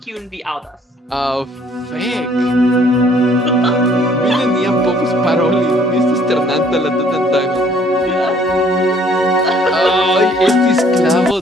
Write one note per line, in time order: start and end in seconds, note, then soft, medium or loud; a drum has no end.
0.68 5.58 B3 medium
0.89 11.31 F#4 medium
2.14 5.58 D5 medium
2.22 11.31 C#5 medium
7.01 11.31 F#5 medium
7.20 10.48 A#5 medium
10.47 11.31 B3 medium
10.47 10.64 B3 medium
10.47 shaker soft
10.78 11.07 B4 medium
10.78 low woodblock medium
10.78 shaker medium
10.96 shaker soft
11.09 11.25 F#3 medium
11.09 shaker soft
11.26 11.31 B3 medium
11.26 low woodblock medium
11.26 shaker soft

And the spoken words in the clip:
kiun vi aŭdas? Au, oh, fek! mi neniam povus paroli, mi estus ternanta la tutan tagon. Yeah. Ay, este esclavo